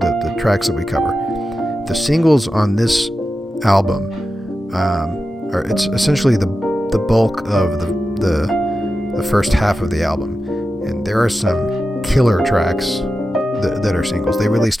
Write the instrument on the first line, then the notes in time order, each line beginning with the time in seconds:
upright piano
0.01 A#2 F5
0.34 A#3 F4
0.65 D4 F4
0.95 D4 F4 G5
1.28 A#3 F4
1.58 D4 F4 F5
1.90 A#2 D5
2.24 A#3 F4
2.55 D4 F4
2.86 D4 F4 A#4
3.18 A#3 F4 C5
3.54 D4 F4
3.84 G2 D5
4.17 A#3 G4
4.48 D4 G4
4.79 D4 G4 F5
5.12 A#3 G4
5.42 D4 G4
5.70 G2 D#5
6.02 A#3 G4
6.33 D4 G4
6.62 D4 G4 A#4
6.92 A#3 G4 C5
7.23 D4 G4
7.54 D2 D5
7.87 G#3 F4
8.19 D4 F4
8.49 D4 F4 F5
8.82 G#3 F4
9.13 D4 F4 C5
9.45 D2 D5
9.81 G#3 F4
10.16 D4 F4
10.47 D4 F4 A#4
10.81 G#3 F4 C5
11.16 D4 F4
11.46 C3 G4 D#5
11.62 G3
11.79 D4
11.95 C4
12.11 G3
12.25 D4
12.39 C4 G#4 F5
12.55 G3
12.71 D4
12.88 C4
13.03 G3
13.19 D4
13.35 C3 G4 D#5
13.52 C4
13.66 D4
13.82 G3
13.98 C4
14.14 D4
14.27 G3 D#4 C5
14.45 C4
14.59 D4 G4 D5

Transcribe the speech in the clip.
the the tracks that we cover, the singles on this album, um, are it's essentially the the bulk of the the the first half of the album, and there are some killer tracks that, that are singles. They released